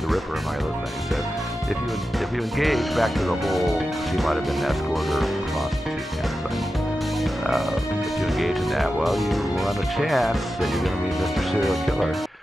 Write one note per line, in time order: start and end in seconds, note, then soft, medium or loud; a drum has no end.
0.00 0.55 B3 medium
0.00 0.56 D#4 medium
0.00 0.31 F#4 loud
0.00 0.56 F#4 medium
0.00 0.57 A#4 medium
0.00 0.31 F#5 medium
0.08 muted clean electric guitar stroke soft
0.08 kick loud
0.08 snare loud
0.08 closed hi-hat medium
0.22 muted clean electric guitar stroke soft
0.34 0.53 G#1 medium
0.34 0.48 B3 medium
0.34 0.48 D#4 medium
0.34 0.47 F#4 loud
0.34 0.47 B4 medium
0.34 open hi-hat medium
0.48 0.58 B3 soft
0.48 0.58 D#4 medium
0.48 0.58 F#4 medium
0.48 0.58 B4 medium
0.48 closed hi-hat soft
0.58 0.89 A#1 loud
0.58 2.60 A#3 medium
0.58 2.61 C#4 medium
0.58 2.36 F4 medium
0.58 2.61 F4 medium
0.58 2.62 G#4 medium
0.58 2.36 F5 loud
0.58 muted clean electric guitar stroke soft
0.58 kick loud
0.58 closed hi-hat medium
0.74 0.85 G#3 medium
0.74 0.86 C#4 medium
0.74 0.86 F4 medium
0.74 0.86 A#4 medium
0.86 0.97 G#3 medium
0.86 0.97 C#4 medium
0.86 0.97 F4 medium
0.86 0.98 A#4 medium
0.86 open hi-hat medium
1.00 1.08 F1 medium
1.00 muted clean electric guitar stroke soft
1.00 closed hi-hat soft
1.11 1.30 G#1 medium
1.11 muted clean electric guitar stroke soft
1.11 kick loud
1.11 snare medium
1.11 closed hi-hat medium
1.25 1.36 G#3 medium
1.25 1.37 C#4 medium
1.25 1.37 F4 medium
1.25 1.37 A#4 medium
1.37 1.56 A#1 medium
1.37 1.48 G#3 medium
1.37 1.48 C#4 medium
1.37 1.48 F4 medium
1.37 1.49 C#5 medium
1.37 open hi-hat medium
1.50 muted clean electric guitar stroke soft
1.50 closed hi-hat soft
1.62 muted clean electric guitar stroke soft
1.62 kick loud
1.62 closed hi-hat medium
1.75 1.85 C#2 medium
1.75 1.87 G#3 medium
1.75 1.87 C#4 medium
1.75 1.88 F4 medium
1.75 1.88 C#5 medium
1.88 1.98 A#1 medium
1.88 1.99 G#3 medium
1.88 1.99 C#4 medium
1.88 2.00 F4 medium
1.88 2.00 C#5 medium
1.88 open hi-hat medium
2.01 2.11 A#1 medium
2.01 muted clean electric guitar stroke soft
2.01 closed hi-hat soft
2.13 2.24 A#2 loud
2.13 2.27 G#3 medium
2.13 2.27 C#4 medium
2.13 2.26 F4 medium
2.13 2.25 A#4 medium
2.13 kick loud
2.13 snare loud
2.13 closed hi-hat medium
2.27 2.36 A#1 medium
2.27 muted clean electric guitar stroke soft
2.39 2.64 A#3 medium
2.39 muted clean electric guitar stroke soft
2.39 open hi-hat medium
2.51 2.62 C#2 medium
2.51 2.63 G#3 medium
2.51 2.63 C#4 medium
2.51 2.62 F4 medium
2.51 2.62 A#4 medium
2.51 closed hi-hat soft
2.63 2.84 D#2 loud
2.63 4.67 F3 medium
2.63 4.65 F#3 medium
2.63 2.78 A#3 medium
2.63 4.66 A#3 medium
2.63 2.78 C#4 medium
2.63 4.66 C#4 medium
2.63 4.66 D#4 medium
2.63 3.19 D#4 medium
2.63 2.77 F#4 medium
2.63 2.76 A#4 medium
2.63 4.66 F#5 medium
2.63 kick loud
2.63 crash loud
2.77 muted clean electric guitar stroke soft
2.89 3.09 D#2 loud
2.89 muted clean electric guitar stroke soft
2.89 open hi-hat medium
3.03 3.14 A#3 medium
3.03 3.14 C#4 medium
3.03 3.13 F#4 medium
3.03 3.13 A#4 medium
3.03 closed hi-hat soft
3.15 3.35 F#2 medium
3.15 3.70 C#4 medium
3.15 muted clean electric guitar stroke medium
3.15 kick loud
3.15 snare loud
3.15 closed hi-hat medium
3.28 muted clean electric guitar stroke medium
3.41 3.60 D#2 medium
3.41 3.55 A#3 medium
3.41 3.55 C#4 medium
3.41 3.54 F#4 medium
3.41 3.53 A#4 medium
3.41 open hi-hat medium
3.55 muted clean electric guitar stroke soft
3.55 closed hi-hat soft
3.67 4.15 D#4 loud
3.67 muted clean electric guitar stroke soft
3.67 muted picked electric bass stroke soft
3.67 kick loud
3.67 closed hi-hat medium
3.80 3.89 D#3 medium
3.80 muted clean electric guitar stroke medium
3.92 4.13 A#3 medium
3.92 4.06 C#4 medium
3.92 4.05 F#4 medium
3.92 4.04 A#4 loud
3.92 open hi-hat medium
4.05 4.15 D#2 loud
4.05 muted clean electric guitar stroke soft
4.05 closed hi-hat soft
4.13 4.22 F#4 medium
4.17 4.37 D#2 loud
4.17 4.32 A#3 medium
4.17 4.31 C#4 medium
4.17 4.71 F4 loud
4.17 4.30 F#4 medium
4.17 4.30 A#4 medium
4.17 kick loud
4.17 snare loud
4.17 closed hi-hat medium
4.31 muted clean electric guitar stroke soft
4.43 4.63 C#2 medium
4.43 muted clean electric guitar stroke soft
4.43 open hi-hat medium
4.56 4.68 A#3 medium
4.56 4.67 C#4 medium
4.56 4.67 F#4 medium
4.56 4.67 A#4 medium
4.56 closed hi-hat soft
4.69 4.89 D#2 loud
4.69 4.76 F3 medium
4.69 4.83 A#3 medium
4.69 6.45 A#3 medium
4.69 4.83 C#4 medium
4.69 6.46 C#4 medium
4.69 6.20 D#4 medium
4.69 6.46 F4 medium
4.69 4.82 G4 medium
4.69 5.69 G4 loud
4.69 4.81 A#4 medium
4.69 6.20 D#5 medium
4.69 kick loud
4.69 closed hi-hat medium
4.74 6.47 G3 medium
4.82 muted clean electric guitar stroke soft
4.95 5.14 D#2 medium
4.95 muted clean electric guitar stroke soft
4.95 open hi-hat medium
5.09 5.20 A#3 medium
5.09 5.19 C#4 medium
5.09 5.19 G4 medium
5.09 5.18 A#4 medium
5.09 closed hi-hat soft
5.21 5.40 G2 medium
5.21 muted clean electric guitar stroke soft
5.21 kick loud
5.21 snare loud
5.21 closed hi-hat medium
5.35 muted clean electric guitar stroke soft
5.46 5.65 D#2 loud
5.46 5.60 A#3 medium
5.46 5.60 C#4 medium
5.46 5.60 G4 medium
5.46 5.59 A#4 loud
5.46 open hi-hat medium
5.60 muted clean electric guitar stroke soft
5.60 closed hi-hat soft
5.72 muted clean electric guitar stroke soft
5.72 muted picked electric bass stroke soft
5.72 kick loud
5.72 closed hi-hat medium
5.85 5.95 D#3 loud
5.85 muted clean electric guitar stroke medium
5.97 6.11 A#3 medium
5.97 6.12 C#4 medium
5.97 6.12 G4 medium
5.97 6.11 A#4 medium
5.97 open hi-hat medium
6.12 6.21 D#2 medium
6.12 muted clean electric guitar stroke medium
6.12 closed hi-hat soft
6.23 6.43 D#2 loud
6.23 6.37 A#3 medium
6.23 6.38 C#4 medium
6.23 6.73 F4 medium
6.23 6.37 G4 medium
6.23 6.36 A#4 medium
6.23 6.73 F5 medium
6.23 kick loud
6.23 snare loud
6.23 closed hi-hat medium
6.37 muted clean electric guitar stroke soft
6.49 6.68 G1 medium
6.49 6.75 G3 medium
6.49 6.73 A#3 soft
6.49 6.62 A#3 medium
6.49 6.75 C#4 soft
6.49 6.75 F4 medium
6.49 muted clean electric guitar stroke medium
6.49 open hi-hat medium
6.62 6.73 A#3 medium
6.62 6.73 C#4 medium
6.62 6.72 G4 medium
6.62 6.72 A#4 medium
6.62 closed hi-hat medium
6.73 6.94 G#1 loud
6.73 8.75 F#3 medium
6.73 8.76 A#3 medium
6.73 6.89 B3 medium
6.73 8.76 B3 medium
6.73 8.76 D#4 medium
6.73 6.88 D#4 medium
6.73 8.77 D#4 medium
6.73 6.88 F#4 medium
6.73 6.87 B4 medium
6.73 8.76 D#5 loud
6.73 kick loud
6.73 closed hi-hat medium
6.77 7.30 D#4 loud
6.88 muted clean electric guitar stroke medium
7.00 7.26 G#1 loud
7.00 muted clean electric guitar stroke soft
7.00 open hi-hat medium
7.13 7.24 B3 medium
7.13 7.24 D#4 medium
7.13 7.24 F#4 medium
7.13 7.23 B4 medium
7.13 closed hi-hat soft
7.26 7.52 A#1 medium
7.26 7.81 C#4 medium
7.26 muted clean electric guitar stroke soft
7.26 kick loud
7.26 snare loud
7.26 closed hi-hat medium
7.38 muted clean electric guitar stroke medium
7.50 7.71 G#1 loud
7.50 7.65 B3 medium
7.50 7.65 D#4 loud
7.50 7.64 F#4 loud
7.50 7.63 B4 loud
7.50 open hi-hat medium
7.64 muted clean electric guitar stroke soft
7.64 closed hi-hat soft
7.77 8.32 D#4 loud
7.77 muted clean electric guitar stroke soft
7.77 muted picked electric bass stroke medium
7.77 kick loud
7.77 closed hi-hat medium
7.90 8.00 G#2 medium
7.90 muted clean electric guitar stroke soft
8.02 8.16 B3 medium
8.02 8.16 D#4 medium
8.02 8.15 F#4 medium
8.02 8.14 B4 medium
8.02 open hi-hat medium
8.15 8.26 G#1 loud
8.15 muted clean electric guitar stroke medium
8.15 closed hi-hat soft
8.28 8.48 G#1 loud
8.28 8.49 B3 medium
8.28 8.42 D#4 medium
8.28 8.41 F#4 loud
8.28 8.75 F#4 loud
8.28 8.40 B4 medium
8.28 kick loud
8.28 snare loud
8.28 closed hi-hat medium
8.42 muted clean electric guitar stroke medium
8.53 8.80 G#1 medium
8.53 muted clean electric guitar stroke soft
8.53 open hi-hat medium
8.67 8.78 B3 medium
8.67 8.78 D#4 medium
8.67 8.77 F#4 medium
8.67 8.77 B4 medium
8.67 closed hi-hat medium
8.75 10.80 F3 medium
8.75 8.93 G#3 medium
8.75 10.81 G#3 medium
8.75 8.93 C#4 medium
8.75 8.84 A#4 medium
8.79 8.99 A#1 loud
8.79 10.81 A#3 medium
8.79 10.82 C#4 medium
8.79 10.81 F4 medium
8.79 8.92 F4 medium
8.79 9.84 G#4 loud
8.79 8.92 A#4 medium
8.79 10.81 F5 medium
8.79 kick loud
8.79 closed hi-hat medium
8.93 muted clean electric guitar stroke soft
9.05 9.25 A#1 loud
9.05 muted clean electric guitar stroke soft
9.05 open hi-hat medium
9.18 9.29 G#3 soft
9.18 9.29 C#4 medium
9.18 9.29 F4 medium
9.18 9.28 A#4 medium
9.18 closed hi-hat soft
9.31 9.57 C#2 medium
9.31 muted clean electric guitar stroke soft
9.31 kick loud
9.31 snare loud
9.31 closed hi-hat medium
9.44 muted clean electric guitar stroke medium
9.57 9.76 A#1 loud
9.57 9.71 G#3 medium
9.57 9.70 C#4 medium
9.57 9.69 F4 loud
9.57 9.69 A#4 loud
9.57 open hi-hat medium
9.70 muted clean electric guitar stroke medium
9.70 closed hi-hat soft
9.82 muted clean electric guitar stroke soft
9.82 muted picked electric bass stroke medium
9.82 kick loud
9.82 closed hi-hat medium
9.95 10.05 A#2 medium
9.95 10.04 F3 medium
9.95 10.06 G#3 medium
9.95 10.04 C#4 medium
9.95 10.06 C#4 medium
9.95 10.06 F4 medium
9.95 10.04 G#4 medium
9.95 10.06 A#4 medium
10.07 10.22 G#3 medium
10.07 10.21 C#4 medium
10.07 10.20 F4 medium
10.07 10.20 A#4 loud
10.07 open hi-hat medium
10.21 10.31 A#1 medium
10.21 muted clean electric guitar stroke medium
10.21 closed hi-hat soft
10.33 10.53 A#1 medium
10.33 10.43 F3 medium
10.33 10.47 G#3 medium
10.33 10.47 C#4 medium
10.33 10.43 C#4 medium
10.33 10.46 F4 medium
10.33 10.43 G#4 medium
10.33 10.46 A#4 medium
10.33 kick loud
10.33 snare loud
10.33 closed hi-hat medium
10.47 muted clean electric guitar stroke soft
10.59 10.85 C#2 medium
10.59 10.93 D#3 loud
10.59 10.88 A#3 medium
10.59 10.93 C#4 loud
10.59 10.93 G#4 loud
10.59 muted clean electric guitar stroke soft
10.59 open hi-hat medium
10.72 10.83 G#3 soft
10.72 10.83 C#4 medium
10.72 10.83 F4 medium
10.72 10.82 A#4 medium
10.72 closed hi-hat medium
10.84 11.04 D#2 loud
10.84 12.26 D#3 medium
10.84 10.99 F#3 medium
10.84 12.26 F#3 medium
10.84 12.26 A#3 medium
10.84 10.99 C#4 medium
10.84 12.26 C#4 medium
10.84 10.98 D#4 medium
10.84 11.40 D#4 medium
10.84 12.26 F#4 medium
10.84 10.98 A#4 medium
10.84 12.26 F#5 loud
10.84 kick loud
10.84 closed hi-hat medium
10.99 muted clean electric guitar stroke soft
11.11 11.30 D#2 loud
11.11 muted clean electric guitar stroke soft
11.11 open hi-hat medium
11.24 11.35 F#3 medium
11.24 11.35 C#4 medium
11.24 11.34 D#4 medium
11.24 11.34 A#4 medium
11.24 closed hi-hat soft
11.36 11.55 F#2 medium
11.36 11.91 C#4 medium
11.36 muted clean electric guitar stroke soft
11.36 kick loud
11.36 snare loud
11.36 closed hi-hat medium
11.50 muted clean electric guitar stroke soft
11.62 11.81 D#2 medium
11.62 11.76 F#3 medium
11.62 11.76 C#4 medium
11.62 11.75 D#4 medium
11.62 11.74 A#4 loud
11.62 open hi-hat medium
11.75 muted clean electric guitar stroke soft
11.75 closed hi-hat soft
11.88 12.26 D#4 loud
11.88 muted picked electric bass stroke soft
11.88 muted clean electric guitar stroke soft
11.88 kick loud
11.88 closed hi-hat medium
12.02 12.11 D#3 medium
12.02 muted clean electric guitar stroke soft
12.13 12.26 F#3 medium
12.13 12.26 C#4 medium
12.13 12.26 D#4 loud
12.13 12.26 A#4 medium
12.13 open hi-hat medium